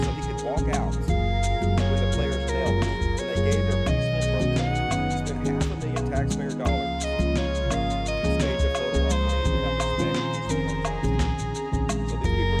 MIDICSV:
0, 0, Header, 1, 6, 480
1, 0, Start_track
1, 0, Tempo, 697674
1, 742, Time_signature, 4, 2, 24, 8
1, 8665, End_track
2, 0, Start_track
2, 0, Title_t, "Soprano saxophone"
2, 0, Program_c, 0, 64
2, 0, Note_on_c, 0, 68, 81
2, 508, Note_off_c, 0, 68, 0
2, 755, Note_on_c, 0, 77, 101
2, 1238, Note_on_c, 0, 73, 94
2, 1248, Note_off_c, 0, 77, 0
2, 1714, Note_on_c, 0, 70, 86
2, 1724, Note_off_c, 0, 73, 0
2, 2197, Note_on_c, 0, 73, 94
2, 2207, Note_off_c, 0, 70, 0
2, 2673, Note_on_c, 0, 75, 99
2, 2683, Note_off_c, 0, 73, 0
2, 3148, Note_off_c, 0, 75, 0
2, 3159, Note_on_c, 0, 78, 105
2, 3603, Note_off_c, 0, 78, 0
2, 4598, Note_on_c, 0, 77, 108
2, 4842, Note_on_c, 0, 75, 104
2, 4852, Note_off_c, 0, 77, 0
2, 5076, Note_on_c, 0, 73, 100
2, 5087, Note_off_c, 0, 75, 0
2, 5324, Note_on_c, 0, 77, 97
2, 5334, Note_off_c, 0, 73, 0
2, 5553, Note_off_c, 0, 77, 0
2, 5561, Note_on_c, 0, 75, 93
2, 5795, Note_on_c, 0, 73, 102
2, 5806, Note_off_c, 0, 75, 0
2, 6272, Note_on_c, 0, 72, 104
2, 6282, Note_off_c, 0, 73, 0
2, 7228, Note_on_c, 0, 70, 81
2, 7238, Note_off_c, 0, 72, 0
2, 7465, Note_off_c, 0, 70, 0
2, 7478, Note_on_c, 0, 68, 81
2, 8163, Note_off_c, 0, 68, 0
2, 8432, Note_on_c, 0, 70, 103
2, 8665, Note_off_c, 0, 70, 0
2, 8665, End_track
3, 0, Start_track
3, 0, Title_t, "Analog synth pad"
3, 0, Program_c, 1, 89
3, 0, Note_on_c, 1, 68, 73
3, 0, Note_on_c, 1, 70, 85
3, 739, Note_on_c, 1, 65, 75
3, 740, Note_on_c, 1, 54, 79
3, 2635, Note_off_c, 1, 70, 0
3, 2641, Note_off_c, 1, 65, 0
3, 2642, Note_off_c, 1, 54, 0
3, 2655, Note_on_c, 1, 63, 72
3, 2657, Note_on_c, 1, 59, 77
3, 4555, Note_off_c, 1, 68, 0
3, 4560, Note_off_c, 1, 59, 0
3, 4560, Note_off_c, 1, 63, 0
3, 4580, Note_on_c, 1, 82, 87
3, 4583, Note_on_c, 1, 49, 82
3, 4583, Note_on_c, 1, 65, 77
3, 6484, Note_off_c, 1, 49, 0
3, 6484, Note_off_c, 1, 65, 0
3, 6503, Note_on_c, 1, 68, 78
3, 8420, Note_on_c, 1, 54, 80
3, 8422, Note_on_c, 1, 65, 73
3, 8665, Note_off_c, 1, 54, 0
3, 8665, Note_off_c, 1, 65, 0
3, 8665, Note_off_c, 1, 68, 0
3, 8665, Note_off_c, 1, 82, 0
3, 8665, End_track
4, 0, Start_track
4, 0, Title_t, "FM electric piano"
4, 0, Program_c, 2, 5
4, 0, Note_on_c, 2, 51, 82
4, 0, Note_on_c, 2, 60, 77
4, 0, Note_on_c, 2, 61, 75
4, 0, Note_on_c, 2, 68, 91
4, 358, Note_off_c, 2, 51, 0
4, 359, Note_off_c, 2, 60, 0
4, 362, Note_off_c, 2, 61, 0
4, 365, Note_off_c, 2, 68, 0
4, 384, Note_on_c, 2, 51, 67
4, 390, Note_on_c, 2, 60, 65
4, 395, Note_on_c, 2, 61, 64
4, 400, Note_on_c, 2, 68, 76
4, 712, Note_off_c, 2, 51, 0
4, 715, Note_off_c, 2, 60, 0
4, 718, Note_off_c, 2, 61, 0
4, 720, Note_off_c, 2, 68, 0
4, 743, Note_on_c, 2, 54, 86
4, 744, Note_on_c, 2, 58, 73
4, 750, Note_on_c, 2, 65, 76
4, 753, Note_on_c, 2, 68, 87
4, 1081, Note_off_c, 2, 54, 0
4, 1081, Note_off_c, 2, 58, 0
4, 1084, Note_off_c, 2, 65, 0
4, 1086, Note_off_c, 2, 68, 0
4, 1105, Note_on_c, 2, 54, 85
4, 1112, Note_on_c, 2, 58, 76
4, 1114, Note_on_c, 2, 65, 80
4, 1122, Note_on_c, 2, 68, 91
4, 1433, Note_off_c, 2, 54, 0
4, 1436, Note_off_c, 2, 58, 0
4, 1437, Note_off_c, 2, 65, 0
4, 1441, Note_off_c, 2, 68, 0
4, 1459, Note_on_c, 2, 54, 78
4, 1463, Note_on_c, 2, 58, 69
4, 1468, Note_on_c, 2, 65, 67
4, 1471, Note_on_c, 2, 70, 85
4, 1799, Note_off_c, 2, 54, 0
4, 1801, Note_off_c, 2, 58, 0
4, 1803, Note_off_c, 2, 65, 0
4, 1805, Note_off_c, 2, 70, 0
4, 1824, Note_on_c, 2, 54, 82
4, 1831, Note_on_c, 2, 58, 72
4, 1834, Note_on_c, 2, 65, 76
4, 1838, Note_on_c, 2, 68, 97
4, 2277, Note_off_c, 2, 54, 0
4, 2280, Note_off_c, 2, 58, 0
4, 2282, Note_off_c, 2, 65, 0
4, 2284, Note_off_c, 2, 68, 0
4, 2307, Note_on_c, 2, 54, 73
4, 2313, Note_on_c, 2, 58, 63
4, 2316, Note_on_c, 2, 65, 69
4, 2321, Note_on_c, 2, 68, 81
4, 2634, Note_off_c, 2, 54, 0
4, 2636, Note_off_c, 2, 58, 0
4, 2638, Note_off_c, 2, 65, 0
4, 2641, Note_off_c, 2, 68, 0
4, 2656, Note_on_c, 2, 51, 86
4, 2657, Note_on_c, 2, 59, 78
4, 2663, Note_on_c, 2, 61, 73
4, 2667, Note_on_c, 2, 68, 88
4, 2997, Note_off_c, 2, 51, 0
4, 2998, Note_off_c, 2, 59, 0
4, 3001, Note_off_c, 2, 61, 0
4, 3003, Note_off_c, 2, 68, 0
4, 3022, Note_on_c, 2, 51, 82
4, 3025, Note_on_c, 2, 59, 73
4, 3030, Note_on_c, 2, 61, 78
4, 3033, Note_on_c, 2, 66, 91
4, 3351, Note_off_c, 2, 51, 0
4, 3353, Note_off_c, 2, 59, 0
4, 3355, Note_off_c, 2, 61, 0
4, 3357, Note_off_c, 2, 66, 0
4, 3376, Note_on_c, 2, 51, 78
4, 3380, Note_on_c, 2, 59, 69
4, 3383, Note_on_c, 2, 61, 76
4, 3387, Note_on_c, 2, 71, 85
4, 3717, Note_off_c, 2, 51, 0
4, 3719, Note_off_c, 2, 59, 0
4, 3721, Note_off_c, 2, 61, 0
4, 3723, Note_off_c, 2, 71, 0
4, 3738, Note_on_c, 2, 51, 84
4, 3745, Note_on_c, 2, 59, 70
4, 3749, Note_on_c, 2, 61, 77
4, 3752, Note_on_c, 2, 68, 94
4, 4194, Note_off_c, 2, 51, 0
4, 4197, Note_off_c, 2, 59, 0
4, 4199, Note_off_c, 2, 61, 0
4, 4201, Note_off_c, 2, 68, 0
4, 4231, Note_on_c, 2, 51, 72
4, 4234, Note_on_c, 2, 59, 63
4, 4238, Note_on_c, 2, 61, 68
4, 4242, Note_on_c, 2, 68, 75
4, 4556, Note_off_c, 2, 51, 0
4, 4557, Note_off_c, 2, 59, 0
4, 4559, Note_off_c, 2, 61, 0
4, 4561, Note_off_c, 2, 68, 0
4, 4573, Note_on_c, 2, 53, 84
4, 4579, Note_on_c, 2, 58, 81
4, 4583, Note_on_c, 2, 61, 76
4, 4586, Note_on_c, 2, 68, 96
4, 4916, Note_off_c, 2, 53, 0
4, 4919, Note_off_c, 2, 58, 0
4, 4921, Note_off_c, 2, 61, 0
4, 4922, Note_off_c, 2, 68, 0
4, 4943, Note_on_c, 2, 53, 89
4, 4948, Note_on_c, 2, 58, 76
4, 4952, Note_on_c, 2, 61, 79
4, 4957, Note_on_c, 2, 65, 92
4, 5272, Note_off_c, 2, 53, 0
4, 5274, Note_off_c, 2, 58, 0
4, 5276, Note_off_c, 2, 61, 0
4, 5279, Note_off_c, 2, 65, 0
4, 5296, Note_on_c, 2, 53, 76
4, 5298, Note_on_c, 2, 58, 69
4, 5304, Note_on_c, 2, 61, 76
4, 5309, Note_on_c, 2, 70, 85
4, 5637, Note_off_c, 2, 53, 0
4, 5638, Note_off_c, 2, 58, 0
4, 5641, Note_off_c, 2, 61, 0
4, 5644, Note_off_c, 2, 70, 0
4, 5662, Note_on_c, 2, 53, 84
4, 5667, Note_on_c, 2, 58, 75
4, 5673, Note_on_c, 2, 61, 80
4, 5675, Note_on_c, 2, 68, 91
4, 6116, Note_off_c, 2, 53, 0
4, 6118, Note_off_c, 2, 58, 0
4, 6121, Note_off_c, 2, 61, 0
4, 6122, Note_off_c, 2, 68, 0
4, 6139, Note_on_c, 2, 53, 66
4, 6145, Note_on_c, 2, 58, 67
4, 6147, Note_on_c, 2, 61, 61
4, 6152, Note_on_c, 2, 68, 80
4, 6470, Note_off_c, 2, 53, 0
4, 6473, Note_off_c, 2, 58, 0
4, 6474, Note_off_c, 2, 61, 0
4, 6476, Note_off_c, 2, 68, 0
4, 6497, Note_on_c, 2, 51, 80
4, 6501, Note_on_c, 2, 60, 77
4, 6506, Note_on_c, 2, 61, 76
4, 6511, Note_on_c, 2, 68, 93
4, 6838, Note_off_c, 2, 51, 0
4, 6840, Note_off_c, 2, 60, 0
4, 6842, Note_off_c, 2, 61, 0
4, 6845, Note_off_c, 2, 68, 0
4, 6863, Note_on_c, 2, 51, 87
4, 6866, Note_on_c, 2, 60, 75
4, 6872, Note_on_c, 2, 61, 72
4, 6877, Note_on_c, 2, 65, 91
4, 7192, Note_off_c, 2, 51, 0
4, 7193, Note_off_c, 2, 60, 0
4, 7196, Note_off_c, 2, 61, 0
4, 7199, Note_off_c, 2, 65, 0
4, 7220, Note_on_c, 2, 51, 80
4, 7223, Note_on_c, 2, 60, 72
4, 7225, Note_on_c, 2, 61, 68
4, 7233, Note_on_c, 2, 70, 90
4, 7559, Note_off_c, 2, 51, 0
4, 7561, Note_off_c, 2, 60, 0
4, 7561, Note_off_c, 2, 61, 0
4, 7566, Note_off_c, 2, 70, 0
4, 7585, Note_on_c, 2, 51, 84
4, 7589, Note_on_c, 2, 60, 75
4, 7594, Note_on_c, 2, 61, 78
4, 7596, Note_on_c, 2, 68, 97
4, 8037, Note_off_c, 2, 51, 0
4, 8039, Note_off_c, 2, 60, 0
4, 8042, Note_off_c, 2, 61, 0
4, 8043, Note_off_c, 2, 68, 0
4, 8061, Note_on_c, 2, 51, 71
4, 8066, Note_on_c, 2, 60, 65
4, 8069, Note_on_c, 2, 61, 67
4, 8074, Note_on_c, 2, 68, 81
4, 8391, Note_off_c, 2, 51, 0
4, 8393, Note_off_c, 2, 60, 0
4, 8395, Note_off_c, 2, 61, 0
4, 8397, Note_off_c, 2, 68, 0
4, 8418, Note_on_c, 2, 54, 88
4, 8422, Note_on_c, 2, 58, 83
4, 8424, Note_on_c, 2, 65, 82
4, 8429, Note_on_c, 2, 68, 92
4, 8665, Note_off_c, 2, 54, 0
4, 8665, Note_off_c, 2, 58, 0
4, 8665, Note_off_c, 2, 65, 0
4, 8665, Note_off_c, 2, 68, 0
4, 8665, End_track
5, 0, Start_track
5, 0, Title_t, "Upright bass"
5, 0, Program_c, 3, 32
5, 0, Note_on_c, 3, 34, 90
5, 83, Note_off_c, 3, 34, 0
5, 149, Note_on_c, 3, 34, 74
5, 232, Note_off_c, 3, 34, 0
5, 393, Note_on_c, 3, 34, 86
5, 697, Note_off_c, 3, 34, 0
5, 747, Note_on_c, 3, 30, 87
5, 1059, Note_off_c, 3, 30, 0
5, 1111, Note_on_c, 3, 30, 96
5, 1460, Note_on_c, 3, 37, 79
5, 1470, Note_off_c, 3, 30, 0
5, 1776, Note_off_c, 3, 37, 0
5, 1829, Note_on_c, 3, 30, 98
5, 2003, Note_off_c, 3, 30, 0
5, 2072, Note_on_c, 3, 30, 75
5, 2154, Note_off_c, 3, 30, 0
5, 2306, Note_on_c, 3, 30, 87
5, 2613, Note_off_c, 3, 30, 0
5, 2661, Note_on_c, 3, 35, 86
5, 2976, Note_off_c, 3, 35, 0
5, 3025, Note_on_c, 3, 35, 93
5, 3377, Note_off_c, 3, 35, 0
5, 3377, Note_on_c, 3, 30, 81
5, 3747, Note_off_c, 3, 30, 0
5, 3747, Note_on_c, 3, 32, 77
5, 3922, Note_off_c, 3, 32, 0
5, 3986, Note_on_c, 3, 35, 74
5, 4161, Note_off_c, 3, 35, 0
5, 4229, Note_on_c, 3, 35, 77
5, 4312, Note_off_c, 3, 35, 0
5, 4582, Note_on_c, 3, 37, 85
5, 4897, Note_off_c, 3, 37, 0
5, 4948, Note_on_c, 3, 37, 90
5, 5299, Note_off_c, 3, 37, 0
5, 5299, Note_on_c, 3, 32, 82
5, 5616, Note_off_c, 3, 32, 0
5, 5669, Note_on_c, 3, 37, 94
5, 5842, Note_off_c, 3, 37, 0
5, 5914, Note_on_c, 3, 37, 78
5, 5995, Note_off_c, 3, 37, 0
5, 6152, Note_on_c, 3, 37, 88
5, 6456, Note_off_c, 3, 37, 0
5, 6504, Note_on_c, 3, 34, 88
5, 6818, Note_off_c, 3, 34, 0
5, 6876, Note_on_c, 3, 34, 86
5, 7226, Note_off_c, 3, 34, 0
5, 7226, Note_on_c, 3, 29, 82
5, 7539, Note_off_c, 3, 29, 0
5, 7597, Note_on_c, 3, 34, 91
5, 7766, Note_off_c, 3, 34, 0
5, 7836, Note_on_c, 3, 34, 77
5, 7916, Note_off_c, 3, 34, 0
5, 8072, Note_on_c, 3, 34, 81
5, 8376, Note_off_c, 3, 34, 0
5, 8422, Note_on_c, 3, 30, 96
5, 8665, Note_off_c, 3, 30, 0
5, 8665, End_track
6, 0, Start_track
6, 0, Title_t, "Drums"
6, 17, Note_on_c, 9, 38, 76
6, 20, Note_on_c, 9, 82, 72
6, 23, Note_on_c, 9, 36, 94
6, 86, Note_off_c, 9, 38, 0
6, 88, Note_off_c, 9, 82, 0
6, 92, Note_off_c, 9, 36, 0
6, 151, Note_on_c, 9, 82, 34
6, 219, Note_off_c, 9, 82, 0
6, 261, Note_on_c, 9, 82, 44
6, 330, Note_off_c, 9, 82, 0
6, 393, Note_on_c, 9, 36, 54
6, 394, Note_on_c, 9, 82, 31
6, 462, Note_off_c, 9, 36, 0
6, 463, Note_off_c, 9, 82, 0
6, 502, Note_on_c, 9, 63, 92
6, 503, Note_on_c, 9, 77, 76
6, 505, Note_on_c, 9, 82, 75
6, 571, Note_off_c, 9, 63, 0
6, 571, Note_off_c, 9, 77, 0
6, 574, Note_off_c, 9, 82, 0
6, 633, Note_on_c, 9, 82, 32
6, 702, Note_off_c, 9, 82, 0
6, 743, Note_on_c, 9, 64, 91
6, 744, Note_on_c, 9, 82, 42
6, 745, Note_on_c, 9, 36, 107
6, 812, Note_off_c, 9, 64, 0
6, 813, Note_off_c, 9, 82, 0
6, 814, Note_off_c, 9, 36, 0
6, 985, Note_on_c, 9, 82, 76
6, 1054, Note_off_c, 9, 82, 0
6, 1113, Note_on_c, 9, 63, 83
6, 1116, Note_on_c, 9, 82, 30
6, 1182, Note_off_c, 9, 63, 0
6, 1185, Note_off_c, 9, 82, 0
6, 1223, Note_on_c, 9, 38, 76
6, 1223, Note_on_c, 9, 77, 71
6, 1225, Note_on_c, 9, 82, 43
6, 1291, Note_off_c, 9, 38, 0
6, 1291, Note_off_c, 9, 77, 0
6, 1294, Note_off_c, 9, 82, 0
6, 1352, Note_on_c, 9, 82, 29
6, 1421, Note_off_c, 9, 82, 0
6, 1461, Note_on_c, 9, 82, 77
6, 1530, Note_off_c, 9, 82, 0
6, 1594, Note_on_c, 9, 82, 31
6, 1662, Note_off_c, 9, 82, 0
6, 1703, Note_on_c, 9, 82, 46
6, 1771, Note_off_c, 9, 82, 0
6, 1832, Note_on_c, 9, 82, 31
6, 1834, Note_on_c, 9, 63, 67
6, 1901, Note_off_c, 9, 82, 0
6, 1903, Note_off_c, 9, 63, 0
6, 1940, Note_on_c, 9, 38, 74
6, 1940, Note_on_c, 9, 77, 67
6, 1943, Note_on_c, 9, 82, 73
6, 2009, Note_off_c, 9, 38, 0
6, 2009, Note_off_c, 9, 77, 0
6, 2011, Note_off_c, 9, 82, 0
6, 2073, Note_on_c, 9, 36, 97
6, 2074, Note_on_c, 9, 82, 34
6, 2141, Note_off_c, 9, 36, 0
6, 2143, Note_off_c, 9, 82, 0
6, 2182, Note_on_c, 9, 82, 46
6, 2251, Note_off_c, 9, 82, 0
6, 2312, Note_on_c, 9, 82, 30
6, 2381, Note_off_c, 9, 82, 0
6, 2419, Note_on_c, 9, 82, 81
6, 2424, Note_on_c, 9, 63, 87
6, 2488, Note_off_c, 9, 82, 0
6, 2493, Note_off_c, 9, 63, 0
6, 2550, Note_on_c, 9, 82, 34
6, 2619, Note_off_c, 9, 82, 0
6, 2659, Note_on_c, 9, 77, 67
6, 2660, Note_on_c, 9, 64, 77
6, 2661, Note_on_c, 9, 82, 43
6, 2662, Note_on_c, 9, 36, 119
6, 2727, Note_off_c, 9, 77, 0
6, 2729, Note_off_c, 9, 64, 0
6, 2730, Note_off_c, 9, 82, 0
6, 2731, Note_off_c, 9, 36, 0
6, 2901, Note_on_c, 9, 82, 71
6, 2969, Note_off_c, 9, 82, 0
6, 3024, Note_on_c, 9, 63, 77
6, 3033, Note_on_c, 9, 82, 29
6, 3093, Note_off_c, 9, 63, 0
6, 3101, Note_off_c, 9, 82, 0
6, 3139, Note_on_c, 9, 38, 70
6, 3142, Note_on_c, 9, 82, 42
6, 3208, Note_off_c, 9, 38, 0
6, 3210, Note_off_c, 9, 82, 0
6, 3269, Note_on_c, 9, 82, 30
6, 3338, Note_off_c, 9, 82, 0
6, 3378, Note_on_c, 9, 77, 65
6, 3380, Note_on_c, 9, 82, 75
6, 3447, Note_off_c, 9, 77, 0
6, 3449, Note_off_c, 9, 82, 0
6, 3511, Note_on_c, 9, 82, 31
6, 3580, Note_off_c, 9, 82, 0
6, 3620, Note_on_c, 9, 82, 43
6, 3689, Note_off_c, 9, 82, 0
6, 3748, Note_on_c, 9, 63, 54
6, 3750, Note_on_c, 9, 82, 31
6, 3817, Note_off_c, 9, 63, 0
6, 3819, Note_off_c, 9, 82, 0
6, 3859, Note_on_c, 9, 38, 69
6, 3861, Note_on_c, 9, 36, 100
6, 3862, Note_on_c, 9, 82, 70
6, 3928, Note_off_c, 9, 38, 0
6, 3930, Note_off_c, 9, 36, 0
6, 3931, Note_off_c, 9, 82, 0
6, 3993, Note_on_c, 9, 82, 33
6, 4062, Note_off_c, 9, 82, 0
6, 4102, Note_on_c, 9, 77, 72
6, 4105, Note_on_c, 9, 82, 44
6, 4171, Note_off_c, 9, 77, 0
6, 4174, Note_off_c, 9, 82, 0
6, 4230, Note_on_c, 9, 36, 58
6, 4234, Note_on_c, 9, 82, 29
6, 4299, Note_off_c, 9, 36, 0
6, 4303, Note_off_c, 9, 82, 0
6, 4338, Note_on_c, 9, 63, 93
6, 4340, Note_on_c, 9, 82, 77
6, 4406, Note_off_c, 9, 63, 0
6, 4409, Note_off_c, 9, 82, 0
6, 4471, Note_on_c, 9, 82, 32
6, 4539, Note_off_c, 9, 82, 0
6, 4576, Note_on_c, 9, 64, 76
6, 4580, Note_on_c, 9, 77, 72
6, 4582, Note_on_c, 9, 36, 116
6, 4582, Note_on_c, 9, 82, 44
6, 4645, Note_off_c, 9, 64, 0
6, 4649, Note_off_c, 9, 77, 0
6, 4650, Note_off_c, 9, 36, 0
6, 4651, Note_off_c, 9, 82, 0
6, 4821, Note_on_c, 9, 82, 75
6, 4889, Note_off_c, 9, 82, 0
6, 4946, Note_on_c, 9, 63, 79
6, 4953, Note_on_c, 9, 82, 28
6, 5015, Note_off_c, 9, 63, 0
6, 5022, Note_off_c, 9, 82, 0
6, 5061, Note_on_c, 9, 38, 72
6, 5064, Note_on_c, 9, 82, 43
6, 5130, Note_off_c, 9, 38, 0
6, 5132, Note_off_c, 9, 82, 0
6, 5193, Note_on_c, 9, 82, 27
6, 5262, Note_off_c, 9, 82, 0
6, 5301, Note_on_c, 9, 77, 71
6, 5304, Note_on_c, 9, 82, 71
6, 5370, Note_off_c, 9, 77, 0
6, 5373, Note_off_c, 9, 82, 0
6, 5435, Note_on_c, 9, 82, 28
6, 5504, Note_off_c, 9, 82, 0
6, 5545, Note_on_c, 9, 82, 39
6, 5614, Note_off_c, 9, 82, 0
6, 5672, Note_on_c, 9, 82, 27
6, 5677, Note_on_c, 9, 63, 59
6, 5740, Note_off_c, 9, 82, 0
6, 5746, Note_off_c, 9, 63, 0
6, 5778, Note_on_c, 9, 38, 67
6, 5780, Note_on_c, 9, 82, 72
6, 5846, Note_off_c, 9, 38, 0
6, 5849, Note_off_c, 9, 82, 0
6, 5911, Note_on_c, 9, 82, 32
6, 5913, Note_on_c, 9, 36, 97
6, 5980, Note_off_c, 9, 82, 0
6, 5981, Note_off_c, 9, 36, 0
6, 6018, Note_on_c, 9, 77, 74
6, 6020, Note_on_c, 9, 82, 43
6, 6087, Note_off_c, 9, 77, 0
6, 6089, Note_off_c, 9, 82, 0
6, 6150, Note_on_c, 9, 82, 30
6, 6219, Note_off_c, 9, 82, 0
6, 6261, Note_on_c, 9, 82, 70
6, 6265, Note_on_c, 9, 63, 89
6, 6330, Note_off_c, 9, 82, 0
6, 6334, Note_off_c, 9, 63, 0
6, 6392, Note_on_c, 9, 82, 32
6, 6461, Note_off_c, 9, 82, 0
6, 6502, Note_on_c, 9, 82, 42
6, 6504, Note_on_c, 9, 36, 100
6, 6507, Note_on_c, 9, 64, 84
6, 6571, Note_off_c, 9, 82, 0
6, 6573, Note_off_c, 9, 36, 0
6, 6576, Note_off_c, 9, 64, 0
6, 6741, Note_on_c, 9, 77, 71
6, 6744, Note_on_c, 9, 82, 75
6, 6810, Note_off_c, 9, 77, 0
6, 6813, Note_off_c, 9, 82, 0
6, 6871, Note_on_c, 9, 82, 28
6, 6873, Note_on_c, 9, 63, 73
6, 6940, Note_off_c, 9, 82, 0
6, 6942, Note_off_c, 9, 63, 0
6, 6980, Note_on_c, 9, 38, 71
6, 6982, Note_on_c, 9, 82, 39
6, 7049, Note_off_c, 9, 38, 0
6, 7051, Note_off_c, 9, 82, 0
6, 7109, Note_on_c, 9, 82, 29
6, 7178, Note_off_c, 9, 82, 0
6, 7220, Note_on_c, 9, 82, 68
6, 7289, Note_off_c, 9, 82, 0
6, 7352, Note_on_c, 9, 82, 29
6, 7421, Note_off_c, 9, 82, 0
6, 7462, Note_on_c, 9, 77, 78
6, 7465, Note_on_c, 9, 82, 41
6, 7531, Note_off_c, 9, 77, 0
6, 7534, Note_off_c, 9, 82, 0
6, 7594, Note_on_c, 9, 82, 29
6, 7596, Note_on_c, 9, 63, 59
6, 7663, Note_off_c, 9, 82, 0
6, 7665, Note_off_c, 9, 63, 0
6, 7701, Note_on_c, 9, 38, 71
6, 7703, Note_on_c, 9, 82, 65
6, 7704, Note_on_c, 9, 36, 92
6, 7770, Note_off_c, 9, 38, 0
6, 7772, Note_off_c, 9, 82, 0
6, 7773, Note_off_c, 9, 36, 0
6, 7832, Note_on_c, 9, 82, 32
6, 7901, Note_off_c, 9, 82, 0
6, 7946, Note_on_c, 9, 82, 41
6, 8015, Note_off_c, 9, 82, 0
6, 8072, Note_on_c, 9, 36, 55
6, 8073, Note_on_c, 9, 82, 28
6, 8140, Note_off_c, 9, 36, 0
6, 8142, Note_off_c, 9, 82, 0
6, 8181, Note_on_c, 9, 77, 78
6, 8184, Note_on_c, 9, 82, 74
6, 8186, Note_on_c, 9, 63, 78
6, 8250, Note_off_c, 9, 77, 0
6, 8253, Note_off_c, 9, 82, 0
6, 8255, Note_off_c, 9, 63, 0
6, 8313, Note_on_c, 9, 82, 29
6, 8381, Note_off_c, 9, 82, 0
6, 8423, Note_on_c, 9, 36, 106
6, 8423, Note_on_c, 9, 64, 82
6, 8423, Note_on_c, 9, 82, 43
6, 8492, Note_off_c, 9, 36, 0
6, 8492, Note_off_c, 9, 64, 0
6, 8492, Note_off_c, 9, 82, 0
6, 8665, End_track
0, 0, End_of_file